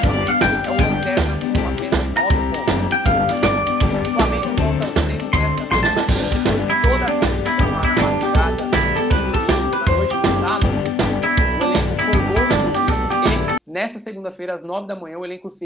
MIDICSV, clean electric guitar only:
0, 0, Header, 1, 2, 480
1, 0, Start_track
1, 0, Key_signature, 1, "major"
1, 0, Tempo, 377834
1, 47, Time_signature, 4, 2, 24, 8
1, 17251, End_track
2, 0, Start_track
2, 0, Title_t, "Clean electric guitar"
2, 0, Program_c, 0, 27
2, 68, Note_on_c, 0, 74, 93
2, 358, Note_off_c, 0, 74, 0
2, 358, Note_on_c, 0, 77, 96
2, 526, Note_off_c, 0, 77, 0
2, 531, Note_on_c, 0, 79, 95
2, 835, Note_off_c, 0, 79, 0
2, 835, Note_on_c, 0, 77, 91
2, 1011, Note_off_c, 0, 77, 0
2, 1011, Note_on_c, 0, 79, 106
2, 1705, Note_off_c, 0, 79, 0
2, 2756, Note_on_c, 0, 82, 101
2, 3681, Note_off_c, 0, 82, 0
2, 3713, Note_on_c, 0, 79, 104
2, 3884, Note_off_c, 0, 79, 0
2, 3884, Note_on_c, 0, 77, 116
2, 4189, Note_off_c, 0, 77, 0
2, 4189, Note_on_c, 0, 74, 88
2, 4347, Note_off_c, 0, 74, 0
2, 4362, Note_on_c, 0, 74, 127
2, 5761, Note_off_c, 0, 74, 0
2, 6771, Note_on_c, 0, 84, 104
2, 7080, Note_off_c, 0, 84, 0
2, 7259, Note_on_c, 0, 84, 109
2, 7399, Note_off_c, 0, 84, 0
2, 7404, Note_on_c, 0, 81, 101
2, 7658, Note_off_c, 0, 81, 0
2, 8506, Note_on_c, 0, 64, 101
2, 8974, Note_off_c, 0, 64, 0
2, 8990, Note_on_c, 0, 62, 77
2, 9166, Note_off_c, 0, 62, 0
2, 9483, Note_on_c, 0, 64, 82
2, 9653, Note_off_c, 0, 64, 0
2, 9666, Note_on_c, 0, 67, 95
2, 9950, Note_off_c, 0, 67, 0
2, 9966, Note_on_c, 0, 64, 83
2, 10135, Note_off_c, 0, 64, 0
2, 10155, Note_on_c, 0, 62, 101
2, 10435, Note_off_c, 0, 62, 0
2, 10452, Note_on_c, 0, 67, 105
2, 10608, Note_off_c, 0, 67, 0
2, 10614, Note_on_c, 0, 69, 85
2, 10912, Note_off_c, 0, 69, 0
2, 10912, Note_on_c, 0, 67, 83
2, 11089, Note_off_c, 0, 67, 0
2, 11091, Note_on_c, 0, 64, 99
2, 11381, Note_on_c, 0, 69, 86
2, 11383, Note_off_c, 0, 64, 0
2, 11565, Note_off_c, 0, 69, 0
2, 11565, Note_on_c, 0, 71, 102
2, 11854, Note_off_c, 0, 71, 0
2, 11859, Note_on_c, 0, 69, 85
2, 12042, Note_off_c, 0, 69, 0
2, 12052, Note_on_c, 0, 67, 96
2, 12343, Note_off_c, 0, 67, 0
2, 12361, Note_on_c, 0, 71, 84
2, 12533, Note_off_c, 0, 71, 0
2, 12542, Note_on_c, 0, 72, 89
2, 12828, Note_off_c, 0, 72, 0
2, 12844, Note_on_c, 0, 67, 94
2, 13445, Note_off_c, 0, 67, 0
2, 14273, Note_on_c, 0, 64, 100
2, 14737, Note_off_c, 0, 64, 0
2, 14749, Note_on_c, 0, 62, 91
2, 14926, Note_off_c, 0, 62, 0
2, 15228, Note_on_c, 0, 64, 93
2, 15404, Note_off_c, 0, 64, 0
2, 15425, Note_on_c, 0, 67, 104
2, 15706, Note_on_c, 0, 64, 90
2, 15707, Note_off_c, 0, 67, 0
2, 15882, Note_on_c, 0, 62, 102
2, 15883, Note_off_c, 0, 64, 0
2, 16174, Note_off_c, 0, 62, 0
2, 16194, Note_on_c, 0, 67, 99
2, 16356, Note_off_c, 0, 67, 0
2, 16356, Note_on_c, 0, 69, 93
2, 16642, Note_off_c, 0, 69, 0
2, 16647, Note_on_c, 0, 67, 95
2, 16838, Note_off_c, 0, 67, 0
2, 16838, Note_on_c, 0, 64, 112
2, 17125, Note_on_c, 0, 69, 96
2, 17131, Note_off_c, 0, 64, 0
2, 17251, Note_off_c, 0, 69, 0
2, 17251, End_track
0, 0, End_of_file